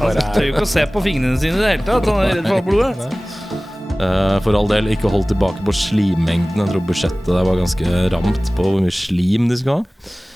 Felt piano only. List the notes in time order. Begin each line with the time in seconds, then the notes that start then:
Already playing: A#3 G4 A#4
0.34 A#3 G4 A#4
0.74 D3 A3 F4 E5
1.92 D3 A3 F4 F5
3.50 D3 A3 F4 E5
3.89 D3 A3 F4 E5
5.08 D3 A3 F4 F5
6.66 D3 A3 F4 E5
7.05 A#3 G4 A4
8.24 A#3 G4 A#4